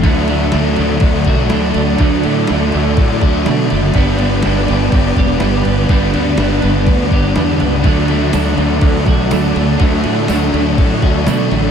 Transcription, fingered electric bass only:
X:1
M:4/4
L:1/8
Q:1/4=123
K:D
V:1 name="Fingered electric bass" clef=bass
D,,2 D,, D,, D,, B,,, D,, D,, | D,, A,, D,, D,, A,, D,, B,, F,,, | G,,,2 G,,, G,,, G,,, E,,, G,,, G,,, | G,,, D,, G,,, G,,, D,, G,,, E,, C,, |
D,,2 D,, D,, D,, B,,, D,, D,, | D,, A,, D,, D,, A,, D,, B,, A,,, |]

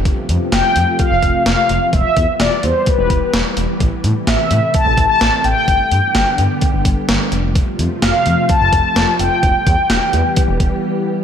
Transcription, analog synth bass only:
X:1
M:4/4
L:1/16
Q:1/4=128
K:Flyd
V:1 name="Analog synth bass" clef=bass
z2 F,, z F,,, z F,, z2 F,,, F,,, z F,,, z F,,, z | E,,, z E,, z E,,, z E,, z2 E,,, E,,, z E,,, z E,,, z | A,,, z A,, z A,,, z A,, z2 A,,, A,,, z A,,, z A,,, z | G,,, z G,, z G,,, z G,, z2 G,,, G,,, z G,,, z F,,,2- |
F,,, z F,, z F,,, z F,, z2 F,,, F,,, z F,,, z F,,, z | E,,, z E,, z E,,, z E,, z2 E,,, E,,, z4 z |]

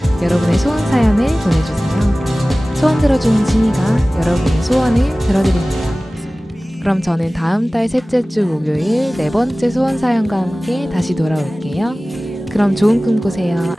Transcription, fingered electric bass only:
X:1
M:4/4
L:1/16
Q:"Swing 16ths" 1/4=122
K:Ador
V:1 name="Fingered electric bass" clef=bass
A,,, z A,, A,, A,,, z A,, z A,,, z A,, z A,,, z A,, A,, | C,, z C, C, C,, z C, z C,, z C, z C,, z C, C, | D,, z A,,, A,,, D,, z A,,, z D,, z A,,, z D,, z A,,, A,,, | z16 |
z16 | z16 | z16 |]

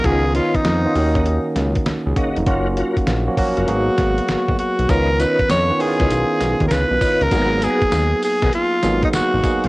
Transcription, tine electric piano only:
X:1
M:4/4
L:1/16
Q:"Swing 16ths" 1/4=99
K:G#dor
V:1 name="Tine electric piano"
z12 z G [A,F] [F,D]- | [F,D] z12 z3 | z16 | z16 |]
V:2 name="Tine electric piano"
[D,B,CE]4- [D,B,CE] [D,B,CE] [D,A,CF]6- [D,A,CF] z3 | [A,CEF]4- [A,CEF] [E,A,CF] [F,A,CF]2 [F,A,B,G]6- [F,A,B,G] z | [D,B,CE]4- [D,B,CE] [D,B,CE] [D,B,C=E^E]6- [D,B,C=E^E] z3 | [F,A,B,DG]6- [F,A,B,DG] z3 [F,A,B,DG]4 [F,A,B,DG]2 |]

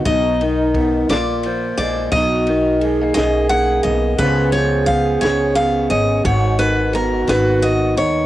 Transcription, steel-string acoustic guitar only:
X:1
M:6/8
L:1/8
Q:3/8=58
K:Cblyd
V:1 name="Steel-string acoustic guitar"
^d3 =d2 d | ^d3 d ^f d | c d f d f e | d c B c e d |]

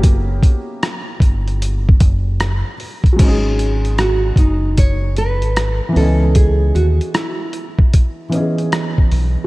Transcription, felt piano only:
X:1
M:4/4
L:1/8
Q:"Swing 16ths" 1/4=76
K:C#m
V:1 name="Felt piano"
[F,^A,CE=G]6- [F,A,CEG] z | [F,G,CDG]6- [F,G,CDG] [E,B,Cdg]- | [E,B,Cdg]4- [E,B,Cdg] [E,B,CGd]3 |]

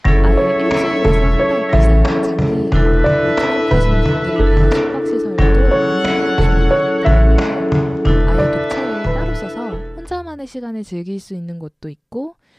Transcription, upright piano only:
X:1
M:4/4
L:1/16
Q:"Swing 16ths" 1/4=90
K:F#m
V:1 name="Upright piano"
z2 c2 z2 A z c2 e2 z4 | z2 d2 z2 B z3 A3 z3 | z2 c2 z2 A z c2 e2 z4 | z2 d2 z2 B z3 A3 z3 |]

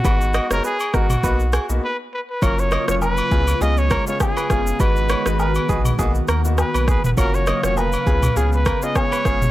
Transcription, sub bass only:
X:1
M:4/4
L:1/16
Q:"Swing 16ths" 1/4=101
K:F#
V:1 name="Sub bass" clef=bass
G,,,3 F,,, z2 G,,,2 B,,,3 B,,, z4 | F,,,3 E,,,3 C,,2 C,,3 z3 F,,,2 | G,,,3 G,,,3 A,,,2 B,,,2 D,,3 B,,,2 E,,, | F,,,3 E,,,3 C,,2 C,,3 z3 F,,,2 |]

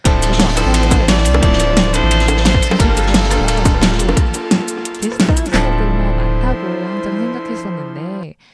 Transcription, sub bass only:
X:1
M:4/4
L:1/16
Q:1/4=175
K:Dm
V:1 name="Sub bass" clef=bass
D,,,6- D,,, A,,,6- A,,, C,,2 | D,,,6- D,,, A,,,6- A,,, z2 | G,,,6- G,,, D,,,6- D,,, F,,,2 | z16 |
D,,,12 z4 | z16 |]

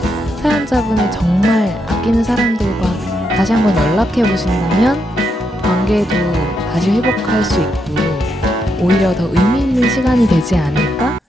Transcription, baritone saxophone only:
X:1
M:4/4
L:1/8
Q:1/4=129
K:Bmix
V:1 name="Baritone saxophone" clef=bass
E,, z3 F,, z3 | E,, z2 E,, z3 F,, | B,, z2 F,, F,, z3 | B,, z2 F,, z3 G,, |
F,, z3 A,, z3 | B,, z6 B,, |]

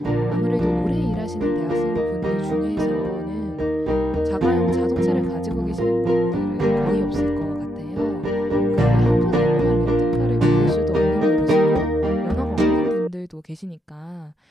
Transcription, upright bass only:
X:1
M:4/4
L:1/16
Q:"Swing 16ths" 1/4=110
K:Bb
V:1 name="Upright bass" clef=bass
B,,,2 B,,,2 C,,2 B,,,2 F,,2 D,,4 E,,2 | E,,4 D,,2 E,,4 E,,2 C,,2 E,,2 | F,,2 F,,2 G,,2 F,,2 C,,2 A,,,4 G,,,2 | G,,,4 F,,,2 G,,,4 G,,,2 F,,,2 A,,,2 |
B,,,3 A,,,2 z B,,,3 z B,,,4 E,,2- | E,,2 z D,,2 z E,,3 z E,,4 z2 |]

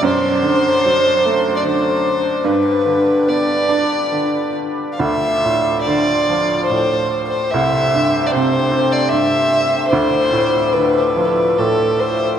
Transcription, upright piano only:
X:1
M:3/4
L:1/8
Q:1/4=73
K:Ddor
V:1 name="Upright piano" clef=bass
^F,, D, ^F, A, D,2 | G,, D, B, D D,2 | D,, A,, D, F, A,,2 | C,, G,, C, C G,,2 |
D,, A,, D, F, A,,2 |]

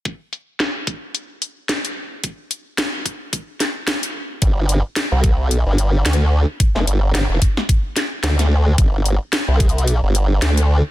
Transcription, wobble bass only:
X:1
M:4/4
L:1/16
Q:"Swing 16ths" 1/4=110
K:Cmix
V:1 name="Wobble bass" clef=bass
z16 | z16 | G,,,3 z2 C,,4 G,,,3 D,,3 z | z F,,, G,,,2 G,,, F,,, z6 D,,4 |
G,,,3 z2 C,,4 G,,,3 D,,3 z |]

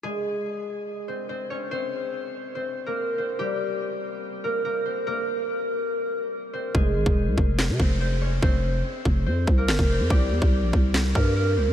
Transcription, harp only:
X:1
M:4/4
L:1/16
Q:1/4=143
K:Fm
V:1 name="Harp"
[A,A]8- [A,A]2 [Cc]2 [Cc]2 [Dd]2 | [Cc]8 [Cc]3 [B,B]3 [Cc]2 | [G,G]8- [G,G]2 [B,B]2 [B,B]2 [Cc]2 | [B,B]12- [B,B]2 [Cc]2 |
[A,A]8- [A,A]2 [Cc]2 [Cc]2 [Dd]2 | [Cc]8 [Cc]3 [B,B]3 [Cc]2 | [G,G]8- [G,G]2 [B,B]2 [B,B]2 [Cc]2 |]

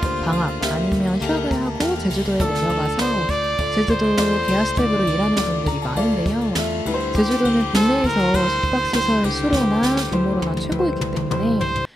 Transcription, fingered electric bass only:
X:1
M:4/4
L:1/8
Q:1/4=101
K:Dm
V:1 name="Fingered electric bass" clef=bass
D,, D,, D,, D,, D,, D,, E,, ^C,, | D,, D,, D,, D,, D,, D,, E,, ^C,, | D,, D,, D,, D,, D,, D,, E,, D,,- | D,, D,, D,, D,, D,, D,, D,, ^C,, |
D,, D,, D,, D,, D,, D,, E,, ^C,, |]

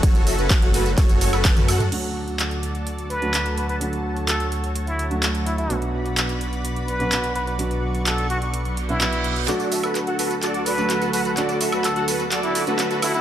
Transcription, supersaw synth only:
X:1
M:4/4
L:1/16
Q:1/4=127
K:Dlyd
V:1 name="Supersaw synth"
[FAc]2 [FAe] [FAB] z [FAf] [FAB] z [FAc]2 [FAc] [FAB]2 [FAB] [FAf]2 | z16 | z16 | z16 |
z16 | [FAd]2 [FAe] [FAB] z [FAf] [FAB] z [FAd]2 [FAd] [FAB]2 [FAB] [FAf]2 | [FAd]2 [FAe] [FAB] z [FAf] [FAB] z [FAd]2 [FAd] [FAB]2 [FAB] [FAf]2 |]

